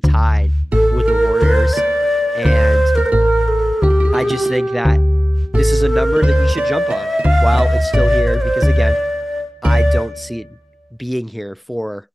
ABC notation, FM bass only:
X:1
M:7/8
L:1/8
Q:1/4=87
K:none
V:1 name="FM bass" clef=bass
D,,2 A,,,2 D,, z2 | D,,2 A,,,2 D,, z2 | D,,2 A,,,2 D,, z2 | D,,2 A,,,2 D,, z2 |
D,, z6 |]